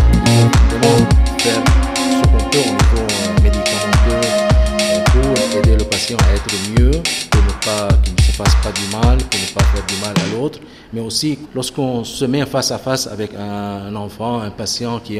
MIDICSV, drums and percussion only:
0, 0, Header, 1, 2, 480
1, 0, Start_track
1, 0, Tempo, 566038
1, 940, Time_signature, 4, 2, 24, 8
1, 10537, End_track
2, 0, Start_track
2, 0, Title_t, "Drums"
2, 110, Note_on_c, 9, 63, 88
2, 114, Note_on_c, 9, 64, 88
2, 115, Note_on_c, 9, 42, 34
2, 195, Note_off_c, 9, 63, 0
2, 199, Note_off_c, 9, 64, 0
2, 200, Note_off_c, 9, 42, 0
2, 222, Note_on_c, 9, 46, 105
2, 307, Note_off_c, 9, 46, 0
2, 353, Note_on_c, 9, 42, 36
2, 438, Note_off_c, 9, 42, 0
2, 459, Note_on_c, 9, 36, 110
2, 459, Note_on_c, 9, 39, 106
2, 462, Note_on_c, 9, 42, 56
2, 465, Note_on_c, 9, 63, 55
2, 544, Note_off_c, 9, 36, 0
2, 544, Note_off_c, 9, 39, 0
2, 547, Note_off_c, 9, 42, 0
2, 550, Note_off_c, 9, 63, 0
2, 594, Note_on_c, 9, 42, 34
2, 678, Note_off_c, 9, 42, 0
2, 703, Note_on_c, 9, 46, 92
2, 788, Note_off_c, 9, 46, 0
2, 832, Note_on_c, 9, 63, 86
2, 833, Note_on_c, 9, 64, 85
2, 834, Note_on_c, 9, 42, 35
2, 917, Note_off_c, 9, 63, 0
2, 918, Note_off_c, 9, 42, 0
2, 918, Note_off_c, 9, 64, 0
2, 940, Note_on_c, 9, 36, 112
2, 940, Note_on_c, 9, 42, 58
2, 1025, Note_off_c, 9, 36, 0
2, 1025, Note_off_c, 9, 42, 0
2, 1071, Note_on_c, 9, 42, 34
2, 1156, Note_off_c, 9, 42, 0
2, 1180, Note_on_c, 9, 46, 100
2, 1265, Note_off_c, 9, 46, 0
2, 1313, Note_on_c, 9, 42, 35
2, 1398, Note_off_c, 9, 42, 0
2, 1418, Note_on_c, 9, 39, 107
2, 1420, Note_on_c, 9, 36, 107
2, 1421, Note_on_c, 9, 42, 60
2, 1503, Note_off_c, 9, 39, 0
2, 1505, Note_off_c, 9, 36, 0
2, 1506, Note_off_c, 9, 42, 0
2, 1551, Note_on_c, 9, 42, 34
2, 1636, Note_off_c, 9, 42, 0
2, 1659, Note_on_c, 9, 46, 84
2, 1744, Note_off_c, 9, 46, 0
2, 1793, Note_on_c, 9, 42, 34
2, 1878, Note_off_c, 9, 42, 0
2, 1899, Note_on_c, 9, 42, 58
2, 1900, Note_on_c, 9, 36, 112
2, 1984, Note_off_c, 9, 42, 0
2, 1985, Note_off_c, 9, 36, 0
2, 2030, Note_on_c, 9, 42, 34
2, 2115, Note_off_c, 9, 42, 0
2, 2140, Note_on_c, 9, 46, 98
2, 2225, Note_off_c, 9, 46, 0
2, 2271, Note_on_c, 9, 42, 36
2, 2356, Note_off_c, 9, 42, 0
2, 2377, Note_on_c, 9, 39, 100
2, 2380, Note_on_c, 9, 36, 111
2, 2380, Note_on_c, 9, 42, 58
2, 2462, Note_off_c, 9, 39, 0
2, 2465, Note_off_c, 9, 36, 0
2, 2465, Note_off_c, 9, 42, 0
2, 2513, Note_on_c, 9, 42, 35
2, 2598, Note_off_c, 9, 42, 0
2, 2622, Note_on_c, 9, 46, 86
2, 2707, Note_off_c, 9, 46, 0
2, 2755, Note_on_c, 9, 42, 36
2, 2840, Note_off_c, 9, 42, 0
2, 2861, Note_on_c, 9, 36, 103
2, 2864, Note_on_c, 9, 42, 60
2, 2945, Note_off_c, 9, 36, 0
2, 2949, Note_off_c, 9, 42, 0
2, 2997, Note_on_c, 9, 42, 34
2, 3082, Note_off_c, 9, 42, 0
2, 3103, Note_on_c, 9, 46, 92
2, 3188, Note_off_c, 9, 46, 0
2, 3234, Note_on_c, 9, 42, 35
2, 3319, Note_off_c, 9, 42, 0
2, 3340, Note_on_c, 9, 39, 102
2, 3341, Note_on_c, 9, 36, 105
2, 3343, Note_on_c, 9, 42, 59
2, 3425, Note_off_c, 9, 39, 0
2, 3426, Note_off_c, 9, 36, 0
2, 3428, Note_off_c, 9, 42, 0
2, 3477, Note_on_c, 9, 42, 35
2, 3561, Note_off_c, 9, 42, 0
2, 3583, Note_on_c, 9, 46, 81
2, 3668, Note_off_c, 9, 46, 0
2, 3717, Note_on_c, 9, 42, 34
2, 3802, Note_off_c, 9, 42, 0
2, 3821, Note_on_c, 9, 36, 107
2, 3821, Note_on_c, 9, 39, 32
2, 3824, Note_on_c, 9, 42, 57
2, 3906, Note_off_c, 9, 36, 0
2, 3906, Note_off_c, 9, 39, 0
2, 3909, Note_off_c, 9, 42, 0
2, 3954, Note_on_c, 9, 42, 34
2, 4039, Note_off_c, 9, 42, 0
2, 4063, Note_on_c, 9, 46, 91
2, 4148, Note_off_c, 9, 46, 0
2, 4196, Note_on_c, 9, 42, 36
2, 4281, Note_off_c, 9, 42, 0
2, 4301, Note_on_c, 9, 36, 102
2, 4301, Note_on_c, 9, 39, 99
2, 4304, Note_on_c, 9, 42, 57
2, 4386, Note_off_c, 9, 36, 0
2, 4386, Note_off_c, 9, 39, 0
2, 4389, Note_off_c, 9, 42, 0
2, 4437, Note_on_c, 9, 42, 35
2, 4522, Note_off_c, 9, 42, 0
2, 4545, Note_on_c, 9, 46, 84
2, 4630, Note_off_c, 9, 46, 0
2, 4677, Note_on_c, 9, 42, 37
2, 4762, Note_off_c, 9, 42, 0
2, 4780, Note_on_c, 9, 36, 103
2, 4783, Note_on_c, 9, 42, 62
2, 4865, Note_off_c, 9, 36, 0
2, 4868, Note_off_c, 9, 42, 0
2, 4913, Note_on_c, 9, 42, 36
2, 4998, Note_off_c, 9, 42, 0
2, 5021, Note_on_c, 9, 46, 95
2, 5106, Note_off_c, 9, 46, 0
2, 5154, Note_on_c, 9, 42, 36
2, 5238, Note_off_c, 9, 42, 0
2, 5257, Note_on_c, 9, 39, 104
2, 5260, Note_on_c, 9, 36, 103
2, 5260, Note_on_c, 9, 42, 61
2, 5341, Note_off_c, 9, 39, 0
2, 5345, Note_off_c, 9, 36, 0
2, 5345, Note_off_c, 9, 42, 0
2, 5397, Note_on_c, 9, 42, 36
2, 5481, Note_off_c, 9, 42, 0
2, 5502, Note_on_c, 9, 46, 78
2, 5587, Note_off_c, 9, 46, 0
2, 5635, Note_on_c, 9, 42, 37
2, 5720, Note_off_c, 9, 42, 0
2, 5739, Note_on_c, 9, 36, 107
2, 5740, Note_on_c, 9, 42, 61
2, 5824, Note_off_c, 9, 36, 0
2, 5825, Note_off_c, 9, 42, 0
2, 5875, Note_on_c, 9, 42, 35
2, 5960, Note_off_c, 9, 42, 0
2, 5980, Note_on_c, 9, 46, 93
2, 6065, Note_off_c, 9, 46, 0
2, 6113, Note_on_c, 9, 42, 38
2, 6198, Note_off_c, 9, 42, 0
2, 6218, Note_on_c, 9, 39, 102
2, 6219, Note_on_c, 9, 36, 101
2, 6221, Note_on_c, 9, 42, 57
2, 6303, Note_off_c, 9, 39, 0
2, 6304, Note_off_c, 9, 36, 0
2, 6306, Note_off_c, 9, 42, 0
2, 6353, Note_on_c, 9, 42, 35
2, 6438, Note_off_c, 9, 42, 0
2, 6464, Note_on_c, 9, 46, 81
2, 6548, Note_off_c, 9, 46, 0
2, 6597, Note_on_c, 9, 42, 37
2, 6681, Note_off_c, 9, 42, 0
2, 6699, Note_on_c, 9, 36, 106
2, 6702, Note_on_c, 9, 42, 62
2, 6784, Note_off_c, 9, 36, 0
2, 6787, Note_off_c, 9, 42, 0
2, 6833, Note_on_c, 9, 42, 36
2, 6918, Note_off_c, 9, 42, 0
2, 6939, Note_on_c, 9, 36, 53
2, 6939, Note_on_c, 9, 46, 91
2, 7024, Note_off_c, 9, 36, 0
2, 7024, Note_off_c, 9, 46, 0
2, 7073, Note_on_c, 9, 42, 38
2, 7158, Note_off_c, 9, 42, 0
2, 7178, Note_on_c, 9, 39, 103
2, 7179, Note_on_c, 9, 36, 100
2, 7181, Note_on_c, 9, 42, 64
2, 7263, Note_off_c, 9, 36, 0
2, 7263, Note_off_c, 9, 39, 0
2, 7266, Note_off_c, 9, 42, 0
2, 7317, Note_on_c, 9, 42, 37
2, 7401, Note_off_c, 9, 42, 0
2, 7426, Note_on_c, 9, 46, 77
2, 7510, Note_off_c, 9, 46, 0
2, 7558, Note_on_c, 9, 42, 37
2, 7643, Note_off_c, 9, 42, 0
2, 7659, Note_on_c, 9, 36, 106
2, 7664, Note_on_c, 9, 39, 32
2, 7667, Note_on_c, 9, 42, 59
2, 7744, Note_off_c, 9, 36, 0
2, 7749, Note_off_c, 9, 39, 0
2, 7752, Note_off_c, 9, 42, 0
2, 7797, Note_on_c, 9, 42, 36
2, 7882, Note_off_c, 9, 42, 0
2, 7903, Note_on_c, 9, 46, 92
2, 7988, Note_off_c, 9, 46, 0
2, 8037, Note_on_c, 9, 42, 38
2, 8122, Note_off_c, 9, 42, 0
2, 8139, Note_on_c, 9, 36, 106
2, 8143, Note_on_c, 9, 39, 103
2, 8146, Note_on_c, 9, 42, 61
2, 8223, Note_off_c, 9, 36, 0
2, 8228, Note_off_c, 9, 39, 0
2, 8231, Note_off_c, 9, 42, 0
2, 8279, Note_on_c, 9, 42, 37
2, 8364, Note_off_c, 9, 42, 0
2, 8383, Note_on_c, 9, 46, 78
2, 8468, Note_off_c, 9, 46, 0
2, 8517, Note_on_c, 9, 42, 37
2, 8602, Note_off_c, 9, 42, 0
2, 8617, Note_on_c, 9, 38, 93
2, 8702, Note_off_c, 9, 38, 0
2, 10537, End_track
0, 0, End_of_file